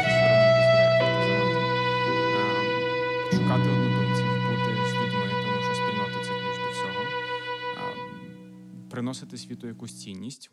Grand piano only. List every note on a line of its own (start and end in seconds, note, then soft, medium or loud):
0.06 0.97 B1 soft
1.00 2.02 B3 soft
1.00 2.02 E4 soft
1.00 2.02 G4 soft
2.06 3.27 B3 soft
2.06 3.27 E4 soft
2.06 3.27 G4 soft
3.32 7.97 B1 soft
3.32 7.97 F#2 soft
3.32 7.97 F#3 soft
3.32 7.97 B3 soft
3.32 7.98 D4 soft
3.32 7.98 F#4 soft